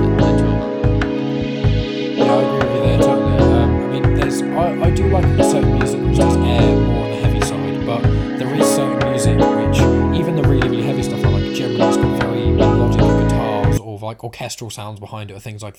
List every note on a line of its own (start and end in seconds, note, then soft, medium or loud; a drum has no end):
0.00 0.15 G#1 loud
0.00 12.95 C#3 medium
0.00 0.21 G#3 medium
0.00 0.19 C#4 medium
0.00 0.21 E4 medium
0.00 0.16 F#4 medium
0.00 0.20 F#4 medium
0.00 0.20 G4 medium
0.00 0.21 G#4 loud
0.00 12.94 G#4 medium
0.00 0.15 B4 loud
0.00 cajon slap soft
0.18 0.55 A1 loud
0.18 1.54 A3 medium
0.18 3.36 B3 medium
0.18 1.54 C#4 medium
0.18 3.35 D#4 medium
0.18 1.55 D#4 medium
0.18 1.55 G#4 medium
0.18 cajon bass medium
0.23 1.56 B4 loud
0.44 cajon slap soft
0.46 cajon slap soft
0.59 cajon slap soft
0.84 0.98 G#1 medium
0.84 cajon bass loud
1.01 cajon slap loud
1.23 cajon slap soft
1.36 cajon slap soft
1.41 muted fingered electric bass stroke soft
1.64 1.78 G#1 medium
1.64 cajon bass medium
1.64 cajon slap soft
1.78 cajon slap soft
2.01 cajon slap soft
2.18 2.32 D#3 medium
2.18 2.88 A3 medium
2.18 2.33 B3 medium
2.18 2.88 C#4 medium
2.18 2.33 C#4 medium
2.18 2.89 D#4 medium
2.18 2.89 G#4 medium
2.18 cajon slap soft
2.22 2.33 G#4 medium
2.22 2.29 C5 medium
2.29 2.93 C#5 loud
2.42 cajon slap soft
2.60 muted fingered electric bass stroke soft
2.60 cajon slap loud
2.83 2.98 A1 medium
2.83 cajon slap soft
2.98 3.12 D#3 medium
2.98 3.33 A3 medium
2.98 3.12 B3 medium
2.98 3.33 C#4 medium
2.98 3.13 C#4 medium
2.98 3.34 D#4 medium
2.98 3.35 G#4 medium
2.98 3.13 G#4 medium
2.98 cajon slap soft
3.02 3.35 C#5 medium
3.23 3.38 F#1 medium
3.23 cajon slap soft
3.38 3.75 E1 loud
3.38 4.73 G#3 medium
3.38 4.74 C#4 medium
3.38 4.74 E4 medium
3.38 6.56 F#4 medium
3.38 4.75 F#4 medium
3.38 4.75 B4 loud
3.38 cajon bass loud
3.64 cajon slap soft
3.67 cajon slap soft
3.79 cajon slap soft
4.04 4.18 G#1 medium
4.04 cajon bass loud
4.22 cajon slap loud
4.43 cajon slap soft
4.56 cajon slap soft
4.61 muted fingered electric bass stroke soft
4.84 4.98 F#1 medium
4.84 cajon bass medium
4.84 cajon slap soft
4.98 5.22 E1 medium
4.98 cajon slap soft
5.23 5.37 F#1 loud
5.23 cajon bass medium
5.38 5.52 F#3 medium
5.38 6.08 G#3 medium
5.38 6.08 C#4 medium
5.38 5.52 C#4 medium
5.38 6.09 E4 medium
5.38 5.52 E4 medium
5.38 6.09 F#4 medium
5.38 5.53 G#4 medium
5.38 cajon slap soft
5.42 6.10 G#4 loud
5.63 5.77 G#1 medium
5.63 cajon bass medium
5.81 muted fingered electric bass stroke soft
5.81 cajon slap medium
6.03 6.18 B1 medium
6.03 cajon slap soft
6.18 6.56 E2 medium
6.18 6.32 F#3 medium
6.18 6.53 G#3 medium
6.18 6.54 C#4 medium
6.18 6.33 C#4 medium
6.18 6.54 E4 medium
6.18 6.33 E4 medium
6.18 6.55 F#4 medium
6.18 6.33 G#4 medium
6.18 6.55 B4 loud
6.44 cajon slap soft
6.58 6.95 A1 medium
6.58 7.94 A3 medium
6.58 9.76 B3 medium
6.58 7.94 C#4 medium
6.58 9.76 D#4 medium
6.58 7.95 D#4 medium
6.58 7.95 G#4 medium
6.58 7.96 B4 medium
6.58 cajon bass loud
6.84 cajon slap soft
6.87 cajon slap soft
6.99 cajon slap soft
7.24 7.38 G#1 medium
7.24 cajon bass medium
7.42 cajon slap loud
7.63 cajon slap soft
7.76 cajon slap soft
7.81 muted fingered electric bass stroke soft
8.04 8.18 G#1 medium
8.04 cajon bass medium
8.04 cajon slap soft
8.18 cajon slap soft
8.41 cajon slap soft
8.58 8.72 D#3 medium
8.58 9.28 A3 medium
8.58 8.72 B3 medium
8.58 9.28 C#4 medium
8.58 8.73 C#4 medium
8.58 9.29 D#4 medium
8.58 9.29 G#4 medium
8.58 8.73 G#4 medium
8.58 cajon slap soft
8.63 9.30 C#5 loud
8.82 cajon slap soft
9.00 muted fingered electric bass stroke soft
9.00 cajon slap loud
9.23 9.38 A1 medium
9.23 cajon slap soft
9.38 9.52 D#3 medium
9.38 9.73 A3 medium
9.38 9.52 B3 medium
9.38 9.74 C#4 medium
9.38 9.53 C#4 medium
9.38 9.74 D#4 medium
9.38 9.75 G#4 medium
9.38 9.53 G#4 medium
9.38 cajon slap soft
9.42 9.75 B4 loud
9.63 9.80 F#1 medium
9.63 cajon slap soft
9.78 10.15 E1 loud
9.78 11.13 G#3 medium
9.78 11.14 C#4 medium
9.78 11.15 E4 medium
9.78 12.96 F#4 medium
9.78 11.15 F#4 medium
9.78 cajon bass loud
9.82 11.16 B4 loud
10.04 cajon slap soft
10.07 cajon slap soft
10.19 cajon slap soft
10.44 10.58 G#1 medium
10.44 cajon bass loud
10.62 cajon slap loud
10.83 cajon slap soft
10.96 cajon slap soft
11.01 muted fingered electric bass stroke soft
11.24 11.38 F#1 medium
11.24 cajon bass medium
11.24 cajon slap soft
11.38 cajon slap soft
11.61 cajon slap soft
11.78 11.92 F#3 medium
11.78 12.48 G#3 medium
11.78 12.48 C#4 medium
11.78 11.93 C#4 medium
11.78 12.49 E4 medium
11.78 11.93 E4 medium
11.78 12.49 F#4 medium
11.78 11.93 G#4 medium
11.78 cajon slap soft
11.83 12.50 B4 loud
12.03 cajon bass medium
12.21 cajon slap loud
12.43 12.58 E1 medium
12.43 cajon slap soft
12.58 12.96 G#1 loud
12.58 12.72 F#3 medium
12.58 12.93 G#3 medium
12.58 12.94 C#4 medium
12.58 12.73 C#4 medium
12.58 12.94 E4 medium
12.58 12.73 E4 medium
12.58 12.95 F#4 medium
12.58 12.73 G#4 medium
12.58 cajon slap soft
12.63 12.95 B4 loud
12.84 cajon slap soft
12.98 13.35 A1 loud
12.98 13.78 C#3 medium
12.98 13.78 A3 medium
12.98 13.78 B3 medium
12.98 13.78 C#4 medium
12.98 13.78 D#4 medium
12.98 13.78 G#4 medium
12.98 cajon bass loud
13.03 13.09 A#4 medium
13.09 13.78 B4 loud
13.24 cajon slap soft
13.27 cajon slap soft
13.39 cajon slap soft
13.64 13.78 G#1 medium
13.64 cajon bass loud